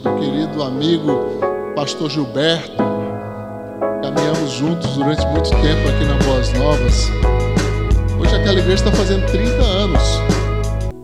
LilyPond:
<<
  \new Staff \with { instrumentName = "Lead electric guitar" } { \time 4/4 \key gis \minor \tempo 4 = 88 r1 | r1 | dis''8 cis''4 b'8 gis'4. r8 | dis''8 cis''4 b'8 gis'4. r8 | }
  \new Staff \with { instrumentName = "Upright piano" } { \time 4/4 \key gis \minor << { r1 | r2. r16 <e'' gis''>16 <cis'' e''>16 <gis' b'>16~ | <gis' b'>16 r2. r8. | r1 | } \\ { <fis' gis' b'>4 r8 <fis' gis' b'>8 <fis' gis' cis''>4. r8 | <e' gis' b'>4 r8 <e' gis' cis''>8 <e' gis' b'>4. r8 | <fis' gis' b'>4. r4 <fis' gis' b'>4 r8 | <e' gis' b'>4. r4 <e' gis' cis''>4 r8 | } >> }
  \new Staff \with { instrumentName = "Upright piano" } { \clef bass \time 4/4 \key gis \minor <gis,, gis,>1 | <gis,, gis,>1 | gis,4. r2 r8 | gis,4. r2 r8 | }
  \new Staff \with { instrumentName = "String section" } { \time 4/4 \key gis \minor << { r1 | r1 | <fis' b'>1 | <e' b'>1 | } \\ { r1 | r1 | gis1~ | gis1 | } >> }
  \new Staff \with { instrumentName = "Fingered electric bass" } { \clef bass \time 4/4 \key gis \minor r1 | r1 | gis,,8. ais,,16 gis,,4. gis,,4 fis,,8 | gis,,8. ais,,16 gis,,4. gis,,4. | }
  \new DrumStaff \with { instrumentName = "Drums" } \drummode { \time 4/4 r4 r4 r4 r4 | r4 r4 sn16 sn8 tommh16 toml8 tomfh16 tomfh16 | <cymc bd>16 hh16 hh16 hh16 <hh sn>8 hh16 <hh sn>16 <hh bd>16 hh16 <hh bd>16 hh16 <hh sn>16 hh16 <hh bd>16 hh16 | <hh bd>8 hh16 hh16 <hh sn>8 hh16 <hh sn>16 <hh bd>8 <hh bd>16 hh16 <hh sn>8 hh16 hh16 | }
>>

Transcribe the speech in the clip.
do querido amigo pastor Gilberto. Caminhamos juntos durante muito tempo aqui na Boas Novas. Hoje aquela igreja está fazendo 30 anos.